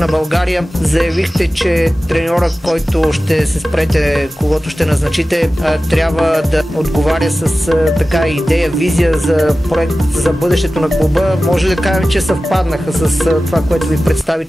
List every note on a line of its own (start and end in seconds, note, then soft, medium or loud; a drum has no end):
0.00 0.17 D2 loud
0.07 cross-stick medium
0.07 muted conga medium
0.07 low conga medium
0.24 shaker medium
0.34 kick loud
0.34 shaker medium
0.48 muted conga soft
0.48 shaker soft
0.60 high conga medium
0.74 0.82 D2 medium
0.74 high conga loud
0.74 shaker medium
0.84 kick loud
0.84 muted conga soft
0.84 low conga medium
0.84 shaker medium
0.99 1.11 C2 medium
0.99 cross-stick medium
0.99 high conga medium
0.99 shaker soft
1.10 1.30 F2 medium
1.26 shaker medium
1.35 1.55 D2 loud
1.35 kick loud
1.35 muted conga soft
1.35 high conga loud
1.35 shaker medium
1.50 high conga medium
1.50 shaker soft
1.61 2.20 D2 loud
1.61 cross-stick medium
1.76 mid tom medium
1.76 muted conga soft
1.76 shaker medium
1.86 kick loud
1.86 low conga medium
1.86 shaker medium
2.02 high conga medium
2.02 shaker soft
2.12 cross-stick medium
2.12 muted conga medium
2.12 low conga medium
2.27 shaker medium
2.37 kick loud
2.37 high conga medium
2.37 shaker medium
2.52 muted conga soft
2.52 shaker soft
2.63 high conga medium
2.77 2.85 D1 loud
2.77 shaker medium
2.88 kick loud
2.88 muted conga medium
2.88 shaker medium
3.03 3.15 D2 medium
3.03 cross-stick medium
3.03 shaker soft
3.13 3.33 G2 medium
3.13 high conga medium
3.13 low conga medium
3.29 mid tom medium
3.29 shaker medium
3.38 3.59 D2 loud
3.38 kick loud
3.38 muted conga medium
3.38 high conga loud
3.38 shaker medium
3.54 high conga medium
3.54 shaker soft
3.64 4.24 D2 loud
3.64 cross-stick medium
3.79 mid tom medium
3.79 muted conga soft
3.79 shaker medium
3.90 kick loud
3.90 mid tom medium
3.90 low conga loud
3.90 shaker medium
4.05 high conga medium
4.05 shaker soft
4.15 cross-stick medium
4.15 muted conga soft
4.15 low conga medium
4.31 shaker medium
4.41 kick loud
4.41 shaker medium
4.56 muted conga soft
4.56 shaker soft
4.65 high conga medium
4.81 5.18 F2 medium
4.81 high conga medium
4.81 shaker medium
4.91 kick loud
4.91 muted conga medium
4.91 low conga medium
4.91 shaker medium
5.06 cross-stick medium
5.06 high conga medium
5.06 shaker soft
5.17 5.28 D2 medium
5.33 shaker medium
5.42 5.62 D2 loud
5.42 14.21 D3 medium
5.42 14.21 F3 medium
5.42 14.21 C4 medium
5.42 5.51 D4 medium
5.42 13.52 E4 medium
5.42 kick loud
5.42 muted conga medium
5.42 high conga medium
5.42 shaker medium
5.57 5.63 F4 medium
5.57 high conga medium
5.57 shaker soft
5.68 6.27 D2 loud
5.68 5.76 D4 medium
5.68 cross-stick medium
5.82 mid tom medium
5.82 muted conga soft
5.82 shaker medium
5.93 6.07 G4 loud
5.93 kick loud
5.93 low conga loud
5.93 shaker medium
6.09 high conga medium
6.09 shaker soft
6.18 6.33 D4 loud
6.18 cross-stick medium
6.18 muted conga medium
6.18 low conga medium
6.34 6.43 D5 loud
6.34 shaker medium
6.44 kick loud
6.44 high conga medium
6.44 shaker medium
6.59 6.69 F4 medium
6.59 muted conga soft
6.59 shaker soft
6.69 high conga medium
6.84 6.92 D1 loud
6.84 6.94 G4 medium
6.84 shaker medium
6.95 7.03 D4 medium
6.95 kick loud
6.95 muted conga medium
6.95 shaker medium
7.10 7.22 D2 medium
7.10 7.16 F4 medium
7.10 cross-stick loud
7.10 shaker soft
7.20 7.40 G2 medium
7.20 7.29 D4 medium
7.20 high conga medium
7.20 low conga medium
7.36 mid tom medium
7.36 shaker medium
7.45 7.65 D2 loud
7.45 7.60 G4 loud
7.45 kick loud
7.45 muted conga soft
7.45 high conga loud
7.45 shaker medium
7.60 high conga medium
7.60 shaker soft
7.71 8.30 D2 loud
7.71 7.86 D4 loud
7.71 cross-stick medium
7.86 7.96 D5 loud
7.86 mid tom medium
7.86 muted conga soft
7.86 shaker medium
7.96 kick loud
7.96 mid tom medium
7.96 low conga medium
7.96 shaker medium
8.11 8.22 F4 medium
8.11 high conga medium
8.11 shaker soft
8.21 cross-stick medium
8.21 muted conga medium
8.21 low conga medium
8.37 8.47 G4 medium
8.37 shaker medium
8.47 8.56 D4 medium
8.47 kick loud
8.47 shaker medium
8.62 8.68 F4 medium
8.62 muted conga soft
8.62 shaker soft
8.73 8.81 D4 medium
8.73 high conga medium
8.87 8.95 D2 medium
8.87 high conga loud
8.87 shaker medium
8.98 9.13 G4 loud
8.98 kick loud
8.98 muted conga soft
8.98 low conga medium
8.98 shaker medium
9.13 9.25 C2 medium
9.13 cross-stick medium
9.13 high conga medium
9.13 shaker soft
9.23 9.43 F2 medium
9.23 9.38 D4 loud
9.39 9.48 D5 loud
9.39 shaker medium
9.49 9.69 D2 loud
9.49 kick loud
9.49 muted conga soft
9.49 high conga loud
9.49 shaker medium
9.64 9.74 F4 medium
9.64 high conga medium
9.64 shaker soft
9.74 10.34 D2 loud
9.74 cross-stick medium
9.89 10.00 G4 medium
9.89 mid tom medium
9.89 muted conga soft
9.89 shaker medium
9.99 10.08 D4 medium
9.99 kick loud
9.99 low conga loud
9.99 shaker medium
10.14 10.21 F4 medium
10.14 high conga medium
10.14 shaker soft
10.25 10.34 D4 medium
10.25 cross-stick medium
10.25 muted conga soft
10.25 low conga medium
10.41 shaker medium
10.51 10.65 G4 loud
10.51 kick loud
10.51 high conga medium
10.51 shaker medium
10.66 muted conga soft
10.66 shaker soft
10.76 10.90 D4 loud
10.76 high conga medium
10.91 10.99 D1 loud
10.91 11.01 D5 loud
10.91 shaker medium
11.01 kick loud
11.01 muted conga soft
11.01 shaker medium
11.17 11.29 D2 medium
11.17 11.27 F4 medium
11.17 cross-stick medium
11.17 shaker soft
11.27 11.47 G2 medium
11.27 high conga medium
11.27 low conga medium
11.42 11.52 G4 medium
11.42 mid tom medium
11.42 shaker medium
11.52 11.72 D2 loud
11.52 11.61 D4 medium
11.52 kick loud
11.52 muted conga soft
11.52 high conga loud
11.52 shaker medium
11.68 11.73 F4 medium
11.68 high conga medium
11.68 shaker soft
11.78 12.37 D2 loud
11.78 11.86 D4 medium
11.78 cross-stick medium
11.93 mid tom medium
11.93 muted conga soft
11.93 shaker medium
12.02 12.18 G4 loud
12.02 kick loud
12.02 mid tom medium
12.02 low conga loud
12.02 shaker medium
12.18 high conga medium
12.18 shaker soft
12.29 12.43 D4 loud
12.29 cross-stick medium
12.29 muted conga medium
12.29 low conga medium
12.44 12.53 D5 loud
12.44 shaker medium
12.54 kick loud
12.54 shaker medium
12.69 12.79 F4 medium
12.69 muted conga soft
12.69 shaker soft
12.79 high conga medium
12.94 13.02 D2 medium
12.94 13.00 A4 medium
12.94 high conga loud
12.94 shaker medium
13.05 13.19 D4 loud
13.05 kick loud
13.05 muted conga soft
13.05 low conga medium
13.05 shaker medium
13.20 13.32 C2 medium
13.20 13.29 F4 medium
13.20 cross-stick medium
13.20 high conga medium
13.20 shaker soft
13.30 13.50 F2 medium
13.30 13.44 F4 loud
13.46 shaker medium
13.56 13.76 D2 loud
13.56 13.64 D4 medium
13.56 14.21 D4 medium
13.56 kick loud
13.56 muted conga soft
13.56 high conga loud
13.56 shaker medium
13.71 13.77 F4 medium
13.71 high conga medium
13.71 shaker soft
13.81 14.21 D2 loud
13.81 13.89 D4 medium
13.81 cross-stick medium
13.81 open hi-hat medium
13.96 mid tom medium
13.96 muted conga soft
13.96 shaker medium
14.06 14.21 G4 loud
14.06 kick loud
14.06 low conga medium
14.06 shaker medium